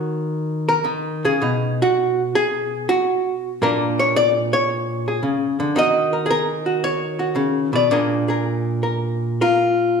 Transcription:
Already playing: D#3 F#4 C#5
0.69 A#4
0.85 D#3
1.25 C#3 G#4
1.42 B2 D#4
1.82 F#4
2.35 G#4
2.89 F#4
3.62 A#2 A#3 D4 A#4
3.99 C#5
4.16 D5
4.53 C#5
5.08 G#4
5.23 C#3
5.60 D3
5.76 D#3 F#4 A#4 D#5
6.13 A#4
6.26 G#4
6.30 A#4
6.66 F#4
6.84 C#5
7.19 F#4
7.36 C#3
7.73 B2 D5
7.91 A#2 D4 G#4 A#4
8.28 G#4 A#4
8.83 A#4
9.41 F4 A#4

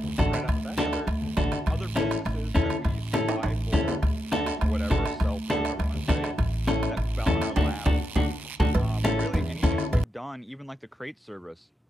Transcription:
Already playing: D2
0.04 high conga
0.18 A1 D4 F#4 A4, bombo low, bombo rim, high conga, high timbale, short guiro
0.33 bombo rim, high conga, high timbale, short guiro
0.48 D2, bombo low, bombo rim, high conga, high timbale, long guiro
0.78 D4 F#4 A4, bombo rim, high conga, high timbale, short guiro
0.93 bombo rim, high timbale, short guiro
1.07 D2, bombo rim, high conga, high timbale, long guiro
1.22 high conga
1.37 A1 D4 F#4 A4, bombo low, bombo rim, high conga, high timbale, low timbale, short guiro
1.52 bombo rim, high conga, high timbale, short guiro
1.66 A1, bombo low, bombo rim, high conga, high timbale, long guiro
1.96 C#4 E4 A4, bombo rim, high conga, high timbale, short guiro
2.11 bombo rim, high timbale, short guiro
2.25 A1, bombo rim, high conga, high timbale, long guiro
2.55 E2 C#4 E4 A4, bombo low, bombo rim, high conga, high timbale, short guiro
2.70 bombo rim, high conga, high timbale, short guiro
2.84 A1, bombo low, bombo rim, high conga, high timbale, long guiro
3.13 C#4 E4 A4, bombo rim, high conga, high timbale, short guiro
3.28 bombo rim, high timbale, short guiro
3.43 A1, bombo rim, high conga, high timbale, long guiro
3.73 E2 C#4 E4 A4, bombo low, bombo rim, high conga, low timbale, short guiro
3.88 bombo rim, high conga, low timbale, short guiro
4.02 D2, bombo low, bombo rim, high conga, high timbale, long guiro
4.32 D4 F#4 A4, bombo rim, high conga, high timbale, short guiro
4.46 bombo rim, high timbale, short guiro
4.61 D2, bombo rim, high conga, high timbale, long guiro
4.90 A1 D4 F#4 A4, bombo low, bombo rim, high conga, high timbale, low timbale, short guiro
5.06 bombo rim, high timbale, short guiro
5.20 D2, bombo low, bombo rim, high conga, high timbale, long guiro
5.50 D4 F#4 A4, bombo rim, high conga, high timbale, short guiro
5.65 bombo rim, high timbale, short guiro
5.79 D2, bombo rim, high conga, high timbale, long guiro
5.94 high conga
6.08 E2 D4 F#4 A4, bombo low, bombo rim, high conga, high timbale, short guiro
6.24 bombo rim, high timbale, short guiro
6.38 A1, bombo low, bombo rim, high conga, high timbale, long guiro
6.67 C#4 E4 A4, bombo rim, high conga, high timbale, short guiro
6.83 bombo rim, high timbale, short guiro
6.97 A1, bombo rim, high conga, high timbale, long guiro
7.26 E2 C#4 E4 A4, bombo low, bombo rim, high conga, high timbale, low timbale, short guiro
7.42 bombo rim, high timbale, short guiro
7.56 D2 D4 F#4 A4, bombo low, high conga, high timbale, long guiro
7.86 D2 D4 F#4 A4, bombo low, high conga, high timbale, long guiro
8.16 D2 D4 F#4 A4, bombo low, high conga, high timbale, long guiro
8.60 D2 D4 F#4 A4, bombo low, high conga, high timbale, long guiro
8.75 A1, bombo low, bombo rim, cowbell, high conga, long guiro
9.04 C#4 E4 A4, bombo rim, cowbell, high conga, short guiro
9.19 bombo rim, short guiro
9.33 E2, bombo rim, cowbell, high conga, low conga, long guiro
9.63 E2 C#4 E4 A4, bombo low, bombo rim, cowbell, high conga, short guiro
9.78 bombo rim, high conga, short guiro
9.93 A1, bombo low, bombo rim, cowbell, high conga, low conga, long guiro

